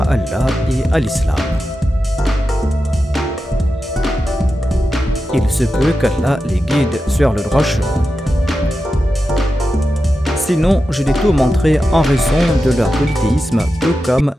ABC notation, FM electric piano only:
X:1
M:4/4
L:1/16
Q:"Swing 16ths" 1/4=135
K:Am
V:1 name="FM electric piano"
z16 | z3 [FGA_B] z2 [FGAB] z4 z [FGAB] z3 | z3 [E^FG^f]2 z [EFGd] z3 [EFGd] z4 [CGAB]- | [CGAB] z2 [CGAB] z2 [CGAB] z4 z [CGAB] z3 |
z3 [CGAd]2 z [CGAB] z3 [CGAB] z4 [FGA_B]- | [FGA_B] z2 [FGAB] z2 [FGAB] z4 z [FGAB] z3 | z3 [E^FG^f]2 z [EFGd] z3 [EFGd] z2 [EFGd] z2 | [CGAB]3 [CGAB] z2 [CGAB] z4 z [CGAB] z3 |]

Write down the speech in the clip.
Allah et à l'islam. Il se peut qu'Allah les guide sur le droit chemin Sinon, je les tourmenterai en raison de leur polythéisme, tout comme